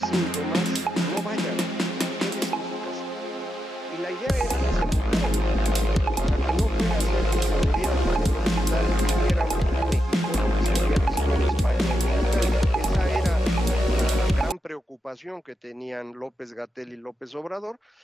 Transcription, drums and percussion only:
0.03 low woodblock medium
0.13 snare medium
0.34 closed hi-hat medium
0.55 snare medium
0.66 closed hi-hat soft
0.76 open hi-hat medium
0.87 low woodblock medium
0.96 snare medium
1.17 snare medium
1.17 closed hi-hat medium
1.17 low woodblock medium
1.38 snare medium
1.59 snare medium
1.59 closed hi-hat medium
1.80 snare medium
2.01 snare medium
2.01 closed hi-hat medium
2.21 snare medium
2.32 closed hi-hat soft
2.42 snare medium
2.42 open hi-hat medium
2.53 low woodblock medium
4.30 kick loud
4.30 crash loud
4.41 low woodblock medium
4.50 closed hi-hat medium
4.50 low woodblock medium
4.82 low woodblock medium
4.92 kick loud
4.92 open hi-hat medium
5.13 snare loud
5.24 low woodblock medium
5.34 closed hi-hat medium
5.66 closed hi-hat soft
5.75 open hi-hat loud
5.96 kick loud
6.07 low woodblock medium
6.17 closed hi-hat medium
6.17 low woodblock medium
6.28 kick medium
6.49 low woodblock medium
6.59 kick loud
6.59 open hi-hat medium
6.80 snare loud
6.91 low woodblock soft
7.00 closed hi-hat medium
7.32 closed hi-hat soft
7.42 open hi-hat medium
7.63 kick loud
7.74 low woodblock medium
7.84 closed hi-hat medium
7.84 low woodblock medium
8.16 low woodblock medium
8.26 kick loud
8.26 open hi-hat medium
8.46 snare loud
8.57 low woodblock soft
8.67 closed hi-hat medium
8.99 closed hi-hat soft
9.09 open hi-hat medium
9.30 kick loud
9.41 low woodblock medium
9.50 closed hi-hat medium
9.50 low woodblock medium
9.62 kick medium
9.82 low woodblock medium
9.92 kick loud
9.92 open hi-hat medium
10.13 snare loud
10.24 low woodblock soft
10.34 closed hi-hat medium
10.66 closed hi-hat soft
10.75 open hi-hat medium
10.96 kick loud
11.07 low woodblock medium
11.17 closed hi-hat medium
11.17 low woodblock medium
11.49 low woodblock medium
11.59 kick loud
11.59 open hi-hat medium
11.80 snare loud
11.91 low woodblock medium
12.01 closed hi-hat medium
12.33 closed hi-hat soft
12.42 open hi-hat medium
12.63 kick loud
12.74 low woodblock medium
12.84 closed hi-hat medium
12.84 low woodblock medium
12.95 kick medium
13.16 low woodblock medium
13.26 kick loud
13.26 open hi-hat medium
13.46 snare loud
13.58 low woodblock medium
13.67 closed hi-hat medium
13.99 closed hi-hat soft
14.09 open hi-hat medium
14.30 kick loud
14.41 low woodblock medium

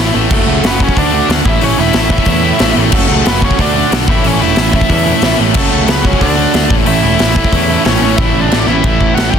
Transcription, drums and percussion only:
0.31 kick loud
0.31 crash loud
0.64 snare loud
0.64 open hi-hat medium
0.80 kick loud
0.89 kick medium
0.97 kick loud
0.97 open hi-hat medium
1.30 snare loud
1.30 open hi-hat medium
1.45 kick loud
1.61 open hi-hat medium
1.93 snare loud
1.93 open hi-hat medium
2.10 kick loud
2.18 kick medium
2.25 kick loud
2.25 open hi-hat medium
2.59 snare loud
2.59 open hi-hat medium
2.92 kick loud
2.92 crash loud
3.26 snare loud
3.26 open hi-hat medium
3.42 kick loud
3.51 kick loud
3.59 kick loud
3.59 open hi-hat medium
3.92 snare loud
3.92 open hi-hat medium
4.08 kick loud
4.24 open hi-hat medium
4.56 snare loud
4.56 open hi-hat medium
4.73 kick loud
4.81 kick loud
4.90 kick loud
4.90 open hi-hat medium
5.22 snare loud
5.22 open hi-hat medium
5.54 kick loud
5.54 crash loud
5.88 snare loud
5.88 open hi-hat medium
6.05 kick medium
6.13 kick loud
6.21 kick loud
6.21 open hi-hat medium
6.54 snare loud
6.54 open hi-hat medium
6.70 kick loud
6.86 open hi-hat medium
7.19 snare loud
7.19 open hi-hat medium
7.36 kick loud
7.44 kick loud
7.52 kick loud
7.52 open hi-hat medium
7.85 snare loud
7.85 open hi-hat medium
8.18 kick loud
8.18 crash medium
8.52 snare loud
8.52 crash medium
8.84 kick loud
8.84 crash medium
9.01 kick medium
9.17 snare loud
9.17 crash medium
9.34 kick medium

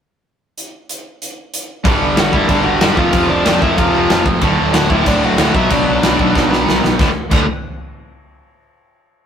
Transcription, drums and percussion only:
0.58 closed hi-hat medium
0.89 closed hi-hat medium
1.22 closed hi-hat medium
1.54 closed hi-hat medium
1.85 kick loud
1.85 crash medium
2.17 snare loud
2.17 crash medium
2.33 kick medium
2.49 kick medium
2.49 crash medium
2.81 snare loud
2.81 crash medium
2.97 kick medium
3.13 kick medium
3.13 crash medium
3.45 snare loud
3.45 crash medium
3.62 kick medium
3.78 kick loud
3.78 crash medium
4.10 snare loud
4.10 crash medium
4.26 kick loud
4.41 kick medium
4.41 crash medium
4.74 snare loud
4.74 crash medium
4.90 kick medium
5.06 kick loud
5.06 crash medium
5.38 snare loud
5.38 crash medium
5.55 kick loud
5.70 kick medium
5.70 crash medium
6.03 snare loud
6.03 crash medium
6.19 kick medium
6.36 kick loud
6.36 snare medium
6.53 snare medium
6.69 snare loud
6.84 snare medium
6.99 kick loud
6.99 snare medium
7.31 kick loud
7.31 crash medium

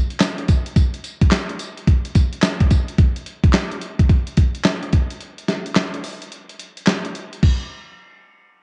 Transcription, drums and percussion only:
0.10 closed hi-hat medium
0.20 snare loud
0.20 clap medium
0.20 closed hi-hat medium
0.20 tambourine loud
0.38 closed hi-hat medium
0.48 kick loud
0.48 closed hi-hat medium
0.48 tambourine medium
0.66 closed hi-hat medium
0.76 kick loud
0.76 closed hi-hat medium
0.76 tambourine medium
0.94 closed hi-hat medium
1.04 closed hi-hat medium
1.04 tambourine medium
1.21 kick medium
1.21 closed hi-hat medium
1.31 snare loud
1.31 clap loud
1.31 closed hi-hat medium
1.31 tambourine medium
1.49 closed hi-hat soft
1.59 closed hi-hat medium
1.59 tambourine medium
1.77 closed hi-hat medium
1.87 kick loud
1.87 closed hi-hat medium
2.05 closed hi-hat medium
2.15 kick loud
2.15 closed hi-hat medium
2.15 tambourine medium
2.33 closed hi-hat medium
2.42 snare loud
2.42 clap loud
2.42 closed hi-hat medium
2.42 tambourine loud
2.60 kick medium
2.60 closed hi-hat medium
2.71 kick medium
2.71 closed hi-hat medium
2.71 tambourine medium
2.88 closed hi-hat medium
2.98 kick loud
2.98 closed hi-hat medium
3.16 closed hi-hat medium
3.26 closed hi-hat medium
3.44 kick loud
3.44 closed hi-hat soft
3.53 snare loud
3.53 clap medium
3.53 closed hi-hat medium
3.72 closed hi-hat soft
3.82 closed hi-hat medium
3.99 kick medium
3.99 closed hi-hat medium
4.10 kick loud
4.10 closed hi-hat medium
4.27 closed hi-hat medium
4.37 kick loud
4.37 closed hi-hat medium
4.55 closed hi-hat medium
4.64 snare loud
4.64 clap medium
4.64 closed hi-hat medium
4.83 closed hi-hat medium
4.93 kick medium
4.93 closed hi-hat medium
5.11 closed hi-hat medium
5.21 closed hi-hat medium
5.38 closed hi-hat medium
5.48 snare medium
5.48 closed hi-hat medium
5.66 closed hi-hat medium
5.75 snare loud
5.75 clap medium
5.75 closed hi-hat medium
5.94 closed hi-hat soft
6.04 open hi-hat medium
6.22 closed hi-hat medium
6.32 closed hi-hat medium
6.49 closed hi-hat medium
6.59 closed hi-hat medium
6.77 closed hi-hat medium
6.87 snare loud
6.87 clap medium
6.87 closed hi-hat medium
7.05 closed hi-hat medium
7.15 closed hi-hat medium
7.33 closed hi-hat medium
7.43 kick loud
7.43 crash medium

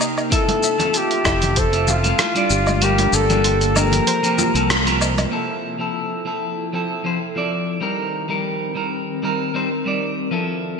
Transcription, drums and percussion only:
0.01 low woodblock medium
0.01 shaker medium
0.18 low woodblock medium
0.18 shaker soft
0.32 kick loud
0.32 closed hi-hat medium
0.32 shaker soft
0.49 closed hi-hat soft
0.49 high conga medium
0.63 shaker medium
0.79 closed hi-hat soft
0.79 low conga medium
0.79 shaker soft
0.94 closed hi-hat medium
0.94 shaker soft
1.11 closed hi-hat soft
1.25 kick loud
1.25 cross-stick medium
1.25 low woodblock medium
1.25 shaker medium
1.42 closed hi-hat soft
1.42 low conga medium
1.42 shaker soft
1.56 kick loud
1.56 closed hi-hat medium
1.56 shaker soft
1.73 closed hi-hat soft
1.73 shaker soft
1.88 low conga medium
1.88 shaker medium
2.04 closed hi-hat soft
2.04 high conga medium
2.04 shaker soft
2.19 cross-stick medium
2.19 closed hi-hat medium
2.19 shaker soft
2.36 closed hi-hat soft
2.36 shaker soft
2.50 shaker medium
2.67 high conga medium
2.67 low woodblock medium
2.67 shaker soft
2.82 closed hi-hat medium
2.82 shaker soft
2.98 closed hi-hat soft
2.98 high conga medium
2.98 shaker soft
3.13 shaker medium
3.30 closed hi-hat soft
3.30 low conga loud
3.30 shaker soft
3.44 closed hi-hat medium
3.44 shaker soft
3.61 closed hi-hat soft
3.61 shaker soft
3.76 high conga medium
3.76 low woodblock medium
3.76 shaker medium
3.92 closed hi-hat medium
3.92 low conga medium
3.92 shaker soft
4.07 closed hi-hat medium
4.07 shaker soft
4.24 closed hi-hat soft
4.24 shaker soft
4.38 high conga medium
4.38 low conga loud
4.38 shaker medium
4.55 closed hi-hat soft
4.55 shaker soft
4.70 cross-stick medium
4.70 closed hi-hat medium
4.70 shaker soft
4.87 closed hi-hat soft
4.87 shaker soft
5.01 low woodblock medium
5.01 shaker medium
5.18 closed hi-hat soft
5.18 high conga medium
5.18 low woodblock medium
5.18 shaker soft

